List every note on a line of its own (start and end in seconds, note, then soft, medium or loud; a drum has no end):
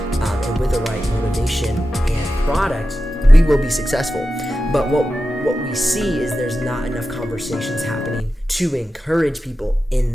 0.00 2.64 F#3 medium
0.00 0.22 A#3 medium
0.00 2.64 A#3 medium
0.00 0.22 C#4 medium
0.00 0.23 F4 medium
0.00 2.64 F4 medium
0.00 0.23 G#4 medium
0.12 0.23 C#2 medium
0.12 low conga medium
0.12 shaker medium
0.24 0.68 A#3 medium
0.24 0.69 C#4 medium
0.24 0.69 F4 medium
0.24 0.69 G#4 medium
0.24 kick loud
0.24 open hi-hat medium
0.24 shaker soft
0.43 open hi-hat soft
0.43 shaker soft
0.56 0.70 C#2 medium
0.56 kick loud
0.70 1.90 A#3 medium
0.70 1.90 C#4 medium
0.70 1.91 F4 medium
0.70 open hi-hat soft
0.70 shaker medium
0.75 1.92 G#4 medium
0.86 finger snap loud
0.86 open hi-hat medium
0.86 shaker medium
1.03 1.46 G#1 medium
1.03 open hi-hat soft
1.03 shaker soft
1.34 kick medium
1.34 open hi-hat soft
1.34 shaker medium
1.46 1.89 C#2 medium
1.46 open hi-hat medium
1.46 shaker medium
1.64 finger snap soft
1.64 open hi-hat soft
1.64 shaker soft
1.77 high conga medium
1.93 2.20 A#3 loud
1.93 2.20 C#4 medium
1.93 2.21 F4 medium
1.93 2.21 G#4 loud
1.93 kick loud
1.93 open hi-hat soft
1.93 shaker medium
2.07 2.21 C#2 medium
2.07 finger snap medium
2.07 open hi-hat medium
2.07 shaker soft
2.23 2.64 A#3 medium
2.23 2.65 C#4 medium
2.23 2.65 F4 medium
2.23 2.65 G#4 loud
2.23 kick medium
2.23 open hi-hat soft
2.23 shaker soft
2.54 2.65 C#2 medium
2.54 open hi-hat soft
2.54 low conga medium
2.54 shaker medium
2.66 3.11 B2 medium
2.66 7.19 B2 medium
2.66 3.11 A#3 medium
2.66 7.19 A#3 medium
2.66 3.11 C#4 medium
2.66 2.97 C#4 medium
2.66 7.19 C#4 medium
2.66 3.12 D#4 medium
2.66 7.19 D#4 medium
2.66 3.12 F#4 medium
2.66 3.32 C#5 medium
2.66 shaker soft
2.86 shaker soft
3.13 4.45 B2 medium
3.13 4.46 A#3 medium
3.13 4.47 C#4 medium
3.13 4.47 D#4 medium
3.13 shaker medium
3.18 4.48 F#4 medium
3.29 3.92 D#5 medium
3.29 shaker soft
3.47 shaker soft
3.77 shaker medium
3.90 4.53 F#5 medium
3.90 shaker soft
4.07 shaker soft
4.38 shaker medium
4.49 4.76 B2 medium
4.49 4.77 A#3 medium
4.49 4.77 C#4 medium
4.49 4.79 C#4 medium
4.49 4.77 D#4 medium
4.49 4.78 F#4 medium
4.49 4.83 G#5 medium
4.49 shaker soft
4.68 shaker soft
4.79 5.07 B2 medium
4.79 5.07 A#3 medium
4.79 5.07 C#4 medium
4.79 5.08 D#4 medium
4.79 5.08 F#4 medium
4.79 5.11 F#5 medium
4.98 shaker medium
5.09 5.53 B2 medium
5.09 5.54 A#3 medium
5.09 5.54 C#4 medium
5.09 5.54 D#4 medium
5.09 5.38 F#4 medium
5.09 5.55 F#4 medium
5.09 5.74 D#5 medium
5.09 shaker soft
5.29 shaker soft
5.41 5.69 D#4 medium
5.55 7.20 B2 medium
5.55 7.20 A#3 medium
5.55 7.21 C#4 medium
5.55 7.22 D#4 medium
5.55 shaker medium
5.60 7.22 F#4 medium
5.71 5.99 F#4 medium
5.71 7.23 C#5 medium
5.71 shaker soft
5.89 shaker soft
6.01 6.29 C#4 medium
6.19 shaker medium
6.32 6.59 D#5 medium
6.32 shaker soft
6.49 shaker soft
6.62 6.80 D#4 medium
6.80 shaker medium
6.92 7.21 C#4 medium
6.92 shaker soft
7.10 shaker soft
7.22 8.20 C#3 medium
7.22 8.20 F3 medium
7.22 8.20 B3 medium
7.22 8.20 D#4 medium
7.22 7.52 F4 medium
7.40 shaker medium
7.51 7.96 C#3 medium
7.51 7.96 G#3 medium
7.51 7.96 B3 medium
7.51 7.82 C#4 medium
7.51 7.97 D#4 medium
7.51 7.97 F4 medium
7.51 8.15 C#5 medium
7.51 shaker soft
7.71 shaker soft
7.98 8.20 C#3 medium
7.98 8.20 G#3 medium
7.98 8.20 B3 medium
7.98 8.20 D#4 medium
7.98 shaker medium
8.03 8.20 F4 medium
8.14 8.20 D#5 medium
8.14 shaker soft